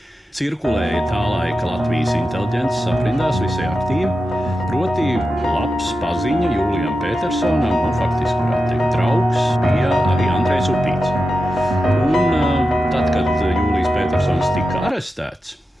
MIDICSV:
0, 0, Header, 1, 2, 480
1, 0, Start_track
1, 0, Key_signature, -6, "minor"
1, 0, Tempo, 567108
1, 542, Time_signature, 4, 2, 24, 8
1, 5334, Tempo, 556070
1, 10134, Tempo, 566038
1, 12705, End_track
2, 0, Start_track
2, 0, Title_t, "Grand piano"
2, 0, Program_c, 0, 0
2, 546, Note_on_c, 0, 75, 49
2, 549, Note_on_c, 0, 39, 52
2, 673, Note_on_c, 0, 66, 43
2, 684, Control_c, 0, 64, 127
2, 738, Note_off_c, 0, 75, 0
2, 791, Note_on_c, 0, 75, 42
2, 795, Note_on_c, 0, 82, 57
2, 862, Note_off_c, 0, 66, 0
2, 898, Note_off_c, 0, 75, 0
2, 900, Note_off_c, 0, 82, 0
2, 912, Note_on_c, 0, 46, 42
2, 1036, Note_on_c, 0, 82, 49
2, 1105, Note_off_c, 0, 46, 0
2, 1158, Note_on_c, 0, 66, 40
2, 1227, Note_off_c, 0, 82, 0
2, 1281, Note_on_c, 0, 75, 39
2, 1283, Note_on_c, 0, 82, 40
2, 1349, Note_off_c, 0, 66, 0
2, 1386, Note_off_c, 0, 75, 0
2, 1387, Note_off_c, 0, 82, 0
2, 1404, Note_on_c, 0, 46, 44
2, 1487, Note_off_c, 0, 39, 0
2, 1507, Note_off_c, 0, 46, 0
2, 1519, Note_on_c, 0, 46, 39
2, 1520, Note_on_c, 0, 75, 43
2, 1634, Note_on_c, 0, 66, 41
2, 1706, Note_off_c, 0, 46, 0
2, 1706, Note_off_c, 0, 75, 0
2, 1753, Note_on_c, 0, 75, 43
2, 1755, Note_on_c, 0, 82, 48
2, 1823, Note_off_c, 0, 66, 0
2, 1859, Note_off_c, 0, 75, 0
2, 1860, Note_off_c, 0, 82, 0
2, 1874, Note_on_c, 0, 46, 42
2, 1990, Note_on_c, 0, 82, 45
2, 2062, Note_off_c, 0, 46, 0
2, 2118, Note_on_c, 0, 66, 43
2, 2181, Note_off_c, 0, 82, 0
2, 2233, Note_on_c, 0, 75, 43
2, 2237, Note_on_c, 0, 82, 45
2, 2305, Note_off_c, 0, 66, 0
2, 2339, Note_off_c, 0, 75, 0
2, 2341, Note_off_c, 0, 82, 0
2, 2345, Note_on_c, 0, 46, 41
2, 2466, Note_on_c, 0, 35, 54
2, 2467, Note_off_c, 0, 46, 0
2, 2469, Note_on_c, 0, 75, 50
2, 2483, Control_c, 0, 64, 0
2, 2586, Note_on_c, 0, 66, 42
2, 2617, Control_c, 0, 64, 127
2, 2660, Note_off_c, 0, 75, 0
2, 2705, Note_on_c, 0, 75, 41
2, 2710, Note_on_c, 0, 82, 61
2, 2777, Note_off_c, 0, 66, 0
2, 2812, Note_off_c, 0, 75, 0
2, 2815, Note_off_c, 0, 82, 0
2, 2820, Note_on_c, 0, 42, 43
2, 2946, Note_on_c, 0, 82, 50
2, 3012, Note_off_c, 0, 42, 0
2, 3063, Note_on_c, 0, 66, 45
2, 3134, Note_off_c, 0, 82, 0
2, 3178, Note_on_c, 0, 82, 45
2, 3179, Note_on_c, 0, 75, 41
2, 3252, Note_off_c, 0, 66, 0
2, 3286, Note_off_c, 0, 82, 0
2, 3287, Note_off_c, 0, 75, 0
2, 3294, Note_on_c, 0, 42, 44
2, 3388, Note_off_c, 0, 35, 0
2, 3403, Note_off_c, 0, 42, 0
2, 3416, Note_on_c, 0, 42, 44
2, 3416, Note_on_c, 0, 75, 47
2, 3540, Note_on_c, 0, 66, 43
2, 3605, Note_off_c, 0, 42, 0
2, 3605, Note_off_c, 0, 75, 0
2, 3651, Note_on_c, 0, 75, 43
2, 3653, Note_on_c, 0, 82, 48
2, 3726, Note_off_c, 0, 66, 0
2, 3758, Note_off_c, 0, 75, 0
2, 3759, Note_off_c, 0, 82, 0
2, 3774, Note_on_c, 0, 42, 45
2, 3893, Note_on_c, 0, 82, 49
2, 3961, Note_off_c, 0, 42, 0
2, 4000, Note_on_c, 0, 66, 47
2, 4080, Note_off_c, 0, 82, 0
2, 4122, Note_on_c, 0, 75, 44
2, 4126, Note_on_c, 0, 82, 46
2, 4194, Note_off_c, 0, 66, 0
2, 4231, Note_off_c, 0, 75, 0
2, 4233, Note_off_c, 0, 82, 0
2, 4246, Note_on_c, 0, 42, 45
2, 4361, Note_on_c, 0, 38, 59
2, 4364, Note_on_c, 0, 77, 52
2, 4365, Note_off_c, 0, 42, 0
2, 4379, Control_c, 0, 64, 0
2, 4488, Note_on_c, 0, 65, 45
2, 4528, Control_c, 0, 64, 127
2, 4557, Note_off_c, 0, 77, 0
2, 4603, Note_on_c, 0, 77, 48
2, 4607, Note_on_c, 0, 82, 68
2, 4680, Note_off_c, 0, 65, 0
2, 4714, Note_off_c, 0, 77, 0
2, 4716, Note_off_c, 0, 82, 0
2, 4724, Note_on_c, 0, 50, 49
2, 4842, Note_on_c, 0, 82, 52
2, 4920, Note_off_c, 0, 50, 0
2, 4972, Note_on_c, 0, 65, 49
2, 5040, Note_off_c, 0, 82, 0
2, 5093, Note_on_c, 0, 77, 42
2, 5098, Note_on_c, 0, 82, 47
2, 5165, Note_off_c, 0, 65, 0
2, 5201, Note_off_c, 0, 77, 0
2, 5204, Note_off_c, 0, 82, 0
2, 5215, Note_on_c, 0, 50, 47
2, 5301, Note_off_c, 0, 38, 0
2, 5335, Note_on_c, 0, 77, 53
2, 5336, Note_on_c, 0, 38, 50
2, 5407, Note_off_c, 0, 50, 0
2, 5456, Note_on_c, 0, 65, 49
2, 5529, Note_off_c, 0, 77, 0
2, 5576, Note_on_c, 0, 77, 49
2, 5582, Note_on_c, 0, 82, 50
2, 5650, Note_off_c, 0, 65, 0
2, 5684, Note_off_c, 0, 77, 0
2, 5688, Note_off_c, 0, 82, 0
2, 5703, Note_on_c, 0, 50, 47
2, 5825, Note_on_c, 0, 82, 53
2, 5891, Note_off_c, 0, 50, 0
2, 5939, Note_on_c, 0, 65, 51
2, 6011, Note_off_c, 0, 82, 0
2, 6063, Note_on_c, 0, 77, 48
2, 6065, Note_on_c, 0, 82, 52
2, 6127, Note_off_c, 0, 65, 0
2, 6166, Note_off_c, 0, 77, 0
2, 6167, Note_off_c, 0, 82, 0
2, 6171, Note_on_c, 0, 50, 52
2, 6266, Note_off_c, 0, 38, 0
2, 6292, Note_off_c, 0, 50, 0
2, 6297, Note_on_c, 0, 39, 61
2, 6301, Note_on_c, 0, 75, 58
2, 6309, Control_c, 0, 64, 0
2, 6426, Note_on_c, 0, 66, 51
2, 6446, Control_c, 0, 64, 127
2, 6489, Note_off_c, 0, 75, 0
2, 6542, Note_on_c, 0, 75, 49
2, 6550, Note_on_c, 0, 82, 72
2, 6614, Note_off_c, 0, 66, 0
2, 6648, Note_off_c, 0, 75, 0
2, 6652, Note_off_c, 0, 82, 0
2, 6660, Note_on_c, 0, 46, 52
2, 6783, Note_on_c, 0, 82, 57
2, 6851, Note_off_c, 0, 46, 0
2, 6900, Note_on_c, 0, 66, 55
2, 6972, Note_off_c, 0, 82, 0
2, 7015, Note_on_c, 0, 75, 49
2, 7017, Note_on_c, 0, 82, 54
2, 7090, Note_off_c, 0, 66, 0
2, 7123, Note_off_c, 0, 75, 0
2, 7125, Note_off_c, 0, 82, 0
2, 7137, Note_on_c, 0, 46, 55
2, 7229, Note_off_c, 0, 39, 0
2, 7240, Note_off_c, 0, 46, 0
2, 7252, Note_on_c, 0, 75, 58
2, 7253, Note_on_c, 0, 46, 54
2, 7366, Note_on_c, 0, 66, 55
2, 7445, Note_off_c, 0, 75, 0
2, 7446, Note_off_c, 0, 46, 0
2, 7486, Note_on_c, 0, 75, 55
2, 7490, Note_on_c, 0, 82, 64
2, 7562, Note_off_c, 0, 66, 0
2, 7597, Note_off_c, 0, 75, 0
2, 7600, Note_off_c, 0, 82, 0
2, 7610, Note_on_c, 0, 46, 54
2, 7727, Note_on_c, 0, 82, 62
2, 7804, Note_off_c, 0, 46, 0
2, 7853, Note_on_c, 0, 66, 57
2, 7922, Note_off_c, 0, 82, 0
2, 7972, Note_on_c, 0, 75, 55
2, 7974, Note_on_c, 0, 82, 57
2, 8045, Note_off_c, 0, 66, 0
2, 8080, Note_off_c, 0, 75, 0
2, 8081, Note_off_c, 0, 82, 0
2, 8087, Note_on_c, 0, 46, 53
2, 8208, Note_on_c, 0, 30, 72
2, 8208, Note_on_c, 0, 75, 66
2, 8209, Note_off_c, 0, 46, 0
2, 8229, Control_c, 0, 64, 0
2, 8323, Note_on_c, 0, 66, 56
2, 8342, Control_c, 0, 64, 127
2, 8400, Note_off_c, 0, 75, 0
2, 8446, Note_on_c, 0, 75, 57
2, 8453, Note_on_c, 0, 82, 80
2, 8518, Note_off_c, 0, 66, 0
2, 8555, Note_off_c, 0, 75, 0
2, 8559, Note_off_c, 0, 82, 0
2, 8568, Note_on_c, 0, 42, 61
2, 8689, Note_on_c, 0, 82, 68
2, 8759, Note_off_c, 0, 42, 0
2, 8807, Note_on_c, 0, 66, 60
2, 8880, Note_off_c, 0, 82, 0
2, 8916, Note_on_c, 0, 75, 57
2, 8926, Note_on_c, 0, 82, 61
2, 8998, Note_off_c, 0, 66, 0
2, 9029, Note_off_c, 0, 75, 0
2, 9034, Note_off_c, 0, 82, 0
2, 9041, Note_on_c, 0, 42, 55
2, 9136, Note_off_c, 0, 30, 0
2, 9162, Note_on_c, 0, 30, 60
2, 9162, Note_on_c, 0, 75, 61
2, 9236, Note_off_c, 0, 42, 0
2, 9287, Note_on_c, 0, 66, 58
2, 9357, Note_off_c, 0, 75, 0
2, 9401, Note_on_c, 0, 75, 58
2, 9404, Note_on_c, 0, 82, 63
2, 9480, Note_off_c, 0, 66, 0
2, 9513, Note_off_c, 0, 75, 0
2, 9515, Note_off_c, 0, 82, 0
2, 9519, Note_on_c, 0, 42, 59
2, 9641, Note_on_c, 0, 82, 65
2, 9717, Note_off_c, 0, 42, 0
2, 9759, Note_on_c, 0, 66, 59
2, 9838, Note_off_c, 0, 82, 0
2, 9878, Note_on_c, 0, 75, 56
2, 9881, Note_on_c, 0, 82, 60
2, 9957, Note_off_c, 0, 66, 0
2, 9992, Note_off_c, 0, 75, 0
2, 9994, Note_off_c, 0, 82, 0
2, 9998, Note_on_c, 0, 42, 61
2, 10100, Note_off_c, 0, 30, 0
2, 10115, Note_on_c, 0, 75, 65
2, 10120, Note_on_c, 0, 32, 75
2, 10125, Note_off_c, 0, 42, 0
2, 10148, Control_c, 0, 64, 0
2, 10244, Note_on_c, 0, 66, 59
2, 10299, Control_c, 0, 64, 127
2, 10314, Note_off_c, 0, 75, 0
2, 10366, Note_on_c, 0, 75, 57
2, 10370, Note_on_c, 0, 83, 84
2, 10439, Note_off_c, 0, 66, 0
2, 10475, Note_off_c, 0, 75, 0
2, 10477, Note_off_c, 0, 83, 0
2, 10492, Note_on_c, 0, 39, 60
2, 10610, Note_on_c, 0, 83, 68
2, 10681, Note_off_c, 0, 39, 0
2, 10732, Note_on_c, 0, 66, 59
2, 10800, Note_off_c, 0, 83, 0
2, 10851, Note_on_c, 0, 75, 56
2, 10855, Note_on_c, 0, 83, 59
2, 10921, Note_off_c, 0, 66, 0
2, 10957, Note_off_c, 0, 75, 0
2, 10959, Note_off_c, 0, 83, 0
2, 10967, Note_on_c, 0, 39, 58
2, 11052, Note_off_c, 0, 32, 0
2, 11074, Note_off_c, 0, 39, 0
2, 11087, Note_on_c, 0, 39, 57
2, 11089, Note_on_c, 0, 75, 62
2, 11201, Note_on_c, 0, 66, 59
2, 11279, Note_off_c, 0, 39, 0
2, 11280, Note_off_c, 0, 75, 0
2, 11319, Note_on_c, 0, 75, 57
2, 11324, Note_on_c, 0, 83, 62
2, 11397, Note_off_c, 0, 66, 0
2, 11431, Note_off_c, 0, 75, 0
2, 11434, Note_off_c, 0, 83, 0
2, 11449, Note_on_c, 0, 39, 57
2, 11572, Note_on_c, 0, 83, 62
2, 11640, Note_off_c, 0, 39, 0
2, 11700, Note_on_c, 0, 66, 57
2, 11761, Note_off_c, 0, 83, 0
2, 11815, Note_on_c, 0, 75, 53
2, 11819, Note_on_c, 0, 83, 61
2, 11885, Note_off_c, 0, 66, 0
2, 11919, Note_off_c, 0, 75, 0
2, 11921, Note_off_c, 0, 83, 0
2, 11936, Note_on_c, 0, 39, 51
2, 12051, Note_off_c, 0, 39, 0
2, 12058, Note_on_c, 0, 30, 68
2, 12058, Note_on_c, 0, 75, 62
2, 12063, Control_c, 0, 64, 0
2, 12172, Note_on_c, 0, 66, 53
2, 12226, Control_c, 0, 64, 127
2, 12246, Note_off_c, 0, 75, 0
2, 12292, Note_on_c, 0, 82, 74
2, 12293, Note_on_c, 0, 75, 52
2, 12363, Note_off_c, 0, 66, 0
2, 12399, Note_off_c, 0, 82, 0
2, 12400, Note_off_c, 0, 75, 0
2, 12408, Note_on_c, 0, 42, 55
2, 12533, Note_on_c, 0, 82, 60
2, 12602, Note_off_c, 0, 42, 0
2, 12655, Note_on_c, 0, 66, 54
2, 12705, Note_off_c, 0, 30, 0
2, 12705, Note_off_c, 0, 66, 0
2, 12705, Note_off_c, 0, 82, 0
2, 12705, End_track
0, 0, End_of_file